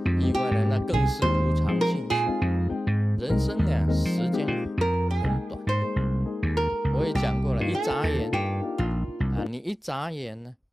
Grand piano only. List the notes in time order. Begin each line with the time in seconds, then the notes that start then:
Already playing: G#3 C4 D#4 G4
0.21 G#3 C4 D#4 G4
0.63 G#3 C4 D#4 G4
1.22 G#3 C4 D#4 G4
1.69 G#3 C4 D#4 G#4
2.26 G#3 C4 D#4 F4
2.69 G#3 C4 D#4 G5
3.29 G#3 C4 D#4 A#4
3.88 G#3 C4 D#4 A#4 D#5
4.18 F5
4.33 G#3 C4 D#4 G4
4.48 G5
5.23 G#3 A#3 D#4 G5
5.82 G#3 A#3 D#4 G#4
6.24 G#3 A#3 D#4 G#4
6.99 G#3 A#3 D#4 G4
7.59 A#3 D4 D#4 F4
8.18 A#3 D4 D#4 F4
8.61 A#3 D4 D#4 F4
9.37 A#3 D4 D#4 F4